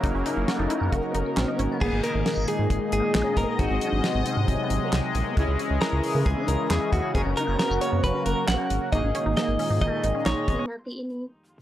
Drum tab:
CC |--------|x-------|--------|--------|
HH |xxxxxxxx|-xxxxxxx|xxxxxxxx|xxxoxxxx|
CP |------x-|------x-|------x-|------x-|
SD |--o---o-|--o---o-|--o---o-|--o---o-|
BD |o---o---|o---o--o|o---o---|o---o--o|

CC |--------|--------|
HH |xxxxxxxx|xxxoxxxx|
CP |------x-|------x-|
SD |--o---o-|--o---o-|
BD |o---o---|o---o--o|